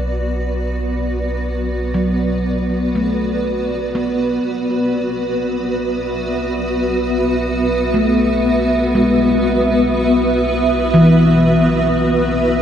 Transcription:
0.00 4.39 B1 medium
0.00 12.62 B3 medium
0.00 12.62 F#4 medium
0.00 12.62 B4 medium
0.00 5.79 D5 medium
1.94 3.14 F#3 medium
2.95 3.90 A3 medium
3.95 6.00 B3 medium
4.45 12.62 B1 medium
5.50 12.62 E5 medium
7.94 8.89 A3 medium
8.95 11.15 G#3 medium
10.94 12.62 E3 medium

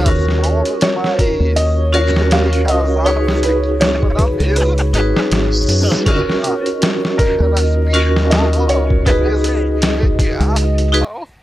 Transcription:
0.00 6.08 C#5 medium
0.05 0.61 D#2 medium
0.05 1.89 C#4 medium
0.05 1.90 F4 medium
0.05 1.90 F#4 medium
0.05 1.90 A#4 medium
0.05 kick loud
0.05 closed hi-hat medium
0.29 snare soft
0.44 closed hi-hat medium
0.65 closed hi-hat soft
0.81 1.20 C#5 medium
0.81 snare loud
0.81 closed hi-hat medium
1.04 snare soft
1.19 1.57 A#4 medium
1.19 kick loud
1.19 closed hi-hat medium
1.40 2.68 D#2 loud
1.56 1.95 D#5 loud
1.56 closed hi-hat medium
1.93 3.02 C#4 medium
1.93 3.02 F4 medium
1.93 3.02 F#4 medium
1.93 3.03 A#4 loud
1.93 2.29 C#5 medium
1.93 closed hi-hat medium
2.16 snare medium
2.31 2.67 F5 medium
2.31 snare loud
2.31 closed hi-hat medium
2.53 closed hi-hat soft
2.68 4.15 C#2 loud
2.68 3.07 D#5 loud
2.68 closed hi-hat medium
3.05 4.89 D#4 medium
3.05 4.89 F#4 medium
3.05 4.90 G#4 medium
3.05 4.90 B4 medium
3.05 3.44 C#5 medium
3.05 closed hi-hat medium
3.28 snare soft
3.43 3.52 B4 medium
3.43 closed hi-hat medium
3.81 4.16 C#5 medium
3.81 snare loud
3.81 closed hi-hat medium
4.03 kick medium
4.18 4.54 B4 medium
4.18 kick loud
4.18 closed hi-hat medium
4.40 4.93 C#2 medium
4.40 closed hi-hat soft
4.56 5.64 B4 medium
4.56 closed hi-hat medium
4.78 closed hi-hat soft
4.93 5.12 G#1 loud
4.93 6.02 D#4 medium
4.93 6.02 F#4 medium
4.93 6.03 G#4 medium
4.93 6.03 B4 medium
4.93 closed hi-hat medium
5.17 snare medium
5.32 5.65 G#1 medium
5.32 snare loud
5.32 closed hi-hat medium
5.68 5.87 F#2 loud
5.68 closed hi-hat medium
5.92 snare medium
6.06 7.90 C#4 medium
6.06 7.90 F4 medium
6.06 7.90 F#4 medium
6.06 7.90 A#4 medium
6.06 11.05 D#5 medium
6.06 kick loud
6.06 closed hi-hat medium
6.30 snare soft
6.44 closed hi-hat medium
6.66 closed hi-hat soft
6.82 snare loud
6.82 closed hi-hat medium
7.05 snare soft
7.18 7.89 A#4 loud
7.18 kick loud
7.18 closed hi-hat medium
7.40 8.68 D#2 medium
7.57 closed hi-hat medium
7.93 9.02 C#4 medium
7.93 9.02 F4 medium
7.93 9.03 F#4 medium
7.93 9.03 A#4 loud
7.93 closed hi-hat medium
8.16 snare medium
8.30 8.69 D#5 loud
8.30 snare loud
8.30 closed hi-hat medium
8.53 closed hi-hat soft
8.68 10.15 C#2 loud
8.68 9.04 C#5 medium
8.68 closed hi-hat medium
8.90 kick loud
9.05 10.89 D#4 medium
9.05 10.90 F#4 medium
9.05 10.90 G#4 medium
9.05 11.05 B4 medium
9.05 10.90 B4 medium
9.05 kick loud
9.05 closed hi-hat medium
9.44 closed hi-hat medium
9.82 snare loud
9.82 closed hi-hat medium
10.03 kick medium
10.19 kick loud
10.19 closed hi-hat medium
10.40 11.05 C#2 medium
10.40 closed hi-hat soft
10.56 closed hi-hat loud
10.78 closed hi-hat soft
10.92 11.05 D#4 loud
10.92 11.05 F#4 medium
10.92 11.05 G#4 medium
10.92 11.05 B4 loud
10.92 closed hi-hat medium

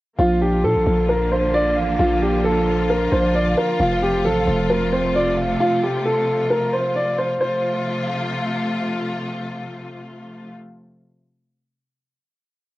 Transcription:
0.19 0.65 A#1 loud
0.19 3.76 D3 medium
0.19 0.63 F3 loud
0.19 7.37 F3 medium
0.19 3.76 A#3 medium
0.19 7.37 F4 medium
0.19 0.39 F4 loud
0.41 1.30 D4 medium
0.41 0.61 G4 medium
0.64 0.77 A#2 loud
0.64 0.85 F3 medium
0.64 1.06 A4 medium
0.76 0.86 A#1 loud
0.86 1.78 A#1 loud
0.86 1.08 F3 medium
1.09 1.98 F3 medium
1.09 1.29 A#4 medium
1.32 2.21 D4 medium
1.32 1.51 C5 medium
1.54 2.67 F4 medium
1.54 1.74 D5 loud
1.77 1.98 A1 loud
1.77 2.90 F5 loud
1.99 3.08 A#1 loud
1.99 2.43 F3 loud
1.99 2.19 F4 loud
2.22 3.11 D4 medium
2.22 2.42 G4 medium
2.44 2.66 F3 medium
2.44 2.87 A4 medium
2.67 2.88 F3 medium
2.89 3.78 F3 medium
2.89 3.09 A#4 medium
3.12 3.55 A#1 loud
3.12 3.80 D4 medium
3.12 3.32 C5 medium
3.35 3.80 F4 medium
3.35 3.54 D5 medium
3.57 3.77 A#4 medium
3.57 3.80 F5 medium
3.80 4.26 F1 loud
3.80 7.37 C3 medium
3.80 4.24 F3 loud
3.80 7.37 A3 medium
3.80 3.99 F4 loud
4.02 4.91 C4 medium
4.02 4.22 G4 medium
4.25 4.46 A1 loud
4.25 4.46 F3 medium
4.25 4.67 A4 medium
4.47 5.56 F1 loud
4.47 4.69 F3 medium
4.70 5.83 F3 medium
4.70 4.90 A#4 medium
4.92 6.05 C4 medium
4.92 5.12 C5 medium
5.15 6.28 F4 medium
5.15 5.35 D5 medium
5.37 6.50 F5 medium
5.60 5.80 F4 loud
5.83 6.03 G4 medium
6.05 6.48 A4 medium
6.50 6.70 A#4 medium
6.73 6.93 C5 medium
6.96 7.15 D5 medium
7.18 7.38 C5 medium
7.41 10.53 C3 medium
7.41 10.53 F3 medium
7.41 10.53 A3 medium
7.41 10.53 F4 medium
7.41 8.72 C5 medium

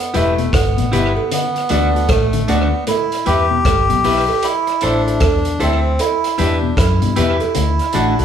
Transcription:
0.00 0.16 B3 loud
0.00 closed hi-hat medium
0.14 0.52 E1 loud
0.14 0.28 G2 medium
0.14 0.55 A3 medium
0.14 0.35 E4 medium
0.14 0.33 E4 medium
0.14 0.36 G4 medium
0.14 0.33 G4 loud
0.14 0.36 B4 medium
0.14 0.34 B4 medium
0.14 0.36 E5 loud
0.14 closed hi-hat medium
0.38 0.47 B2 medium
0.38 closed hi-hat soft
0.53 0.76 G1 loud
0.53 1.31 B3 medium
0.53 kick loud
0.53 cross-stick loud
0.53 closed hi-hat loud
0.53 cowbell medium
0.77 0.92 A1 loud
0.77 0.86 B2 medium
0.77 closed hi-hat medium
0.92 1.16 G1 medium
0.92 1.06 B2 medium
0.92 1.11 E4 medium
0.92 1.14 E4 medium
0.92 1.14 G4 medium
0.92 1.11 G4 medium
0.92 1.14 B4 medium
0.92 1.12 B4 medium
0.92 1.14 E5 loud
0.92 closed hi-hat medium
1.17 cowbell medium
1.31 1.45 D3 medium
1.31 2.12 B3 loud
1.31 closed hi-hat loud
1.55 muted clean electric guitar stroke soft
1.55 closed hi-hat soft
1.69 2.08 D2 loud
1.69 1.84 E3 medium
1.69 1.89 A3 medium
1.69 1.92 D4 loud
1.69 1.89 D4 medium
1.69 1.92 F#4 medium
1.69 1.90 F#4 loud
1.69 1.92 A4 medium
1.69 1.92 D5 loud
1.69 closed hi-hat medium
1.94 2.07 D4 medium
1.94 2.07 F#4 medium
1.94 2.08 A4 medium
1.94 2.08 D5 medium
1.94 closed hi-hat soft
2.08 2.46 A1 loud
2.08 2.50 A3 loud
2.08 kick loud
2.08 cross-stick loud
2.08 closed hi-hat medium
2.08 cowbell loud
2.33 2.42 D3 medium
2.33 closed hi-hat medium
2.48 2.72 D2 loud
2.48 2.62 D3 medium
2.48 2.67 A3 medium
2.48 2.85 B3 medium
2.48 2.70 D4 medium
2.48 2.68 D4 medium
2.48 2.70 F#4 medium
2.48 2.68 F#4 loud
2.48 2.70 A4 medium
2.48 2.70 D5 loud
2.48 closed hi-hat medium
2.87 3.01 A2 medium
2.87 3.28 E4 loud
2.87 closed hi-hat medium
2.87 cowbell medium
3.12 closed hi-hat medium
3.26 3.64 E2 loud
3.26 3.41 G2 medium
3.26 3.45 E4 medium
3.26 3.48 E4 medium
3.26 3.48 G4 medium
3.26 3.46 G4 medium
3.26 4.47 G4 loud
3.26 3.48 B4 medium
3.26 3.46 B4 medium
3.26 3.48 E5 loud
3.26 closed hi-hat medium
3.51 3.59 B2 medium
3.65 3.88 G1 medium
3.65 3.79 A2 medium
3.65 kick loud
3.65 cross-stick loud
3.65 closed hi-hat loud
3.65 cowbell medium
3.89 4.04 B1 medium
3.89 3.98 B2 medium
3.89 closed hi-hat medium
4.04 4.28 B1 loud
4.04 4.18 B2 medium
4.04 4.23 E4 medium
4.04 4.26 E4 medium
4.04 4.24 G4 medium
4.04 4.26 G4 medium
4.04 4.26 B4 medium
4.04 4.24 B4 medium
4.04 4.26 E5 loud
4.04 open hi-hat medium
4.28 cowbell medium
4.42 4.84 E4 loud
4.42 closed hi-hat loud
4.67 muted clean electric guitar stroke soft
4.67 closed hi-hat soft
4.81 5.20 A1 medium
4.81 5.63 D4 loud
4.81 5.01 E4 medium
4.81 5.04 E4 loud
4.81 5.01 A4 medium
4.81 5.04 A4 medium
4.81 5.02 C5 loud
4.81 5.04 C5 medium
4.81 5.04 E5 loud
4.81 closed hi-hat medium
5.06 5.19 E4 medium
5.06 5.20 A4 medium
5.06 5.20 C5 medium
5.06 5.20 E5 medium
5.06 closed hi-hat soft
5.20 5.58 E2 loud
5.20 kick loud
5.20 cross-stick loud
5.20 closed hi-hat medium
5.20 cowbell loud
5.45 closed hi-hat medium
5.60 5.98 D2 loud
5.60 6.01 C4 loud
5.60 5.81 E4 medium
5.60 5.79 E4 medium
5.60 5.82 A4 medium
5.60 5.79 A4 medium
5.60 5.82 C5 medium
5.60 5.80 C5 medium
5.60 5.82 E5 loud
5.60 closed hi-hat medium
5.99 6.40 E4 loud
5.99 closed hi-hat loud
5.99 cowbell medium
6.24 closed hi-hat medium
6.38 6.76 E2 loud
6.38 6.53 G2 medium
6.38 6.78 D4 medium
6.38 6.57 E4 medium
6.38 6.60 E4 loud
6.38 6.60 G4 medium
6.38 6.57 G4 medium
6.38 6.60 B4 medium
6.38 6.58 B4 medium
6.38 6.60 E5 medium
6.38 closed hi-hat medium
6.62 6.71 B2 medium
6.77 7.00 F#2 medium
6.77 8.25 E4 loud
6.77 kick loud
6.77 cross-stick loud
6.77 closed hi-hat loud
6.77 cowbell medium
7.02 7.16 G2 loud
7.02 7.10 B2 medium
7.02 closed hi-hat medium
7.16 7.40 E2 loud
7.16 7.30 B2 medium
7.16 7.35 E4 medium
7.16 7.38 E4 medium
7.16 7.38 G4 medium
7.16 7.35 G4 loud
7.16 7.38 B4 medium
7.16 7.36 B4 medium
7.16 7.38 E5 loud
7.16 closed hi-hat medium
7.40 closed hi-hat soft
7.40 cowbell medium
7.54 7.79 D2 loud
7.54 7.69 D3 medium
7.54 closed hi-hat loud
7.79 closed hi-hat soft
7.92 8.18 A1 loud
7.92 8.08 E3 medium
7.92 8.13 A3 medium
7.92 8.13 D4 loud
7.92 8.15 F#4 medium
7.92 8.14 F#4 loud
7.92 8.16 A4 medium
7.92 8.16 D5 medium
7.92 8.16 F#5 loud
7.92 closed hi-hat medium
8.18 8.25 C2 loud
8.18 8.25 F#4 medium
8.18 8.25 A4 medium
8.18 8.25 D5 medium
8.18 8.25 F#5 medium
8.18 closed hi-hat soft

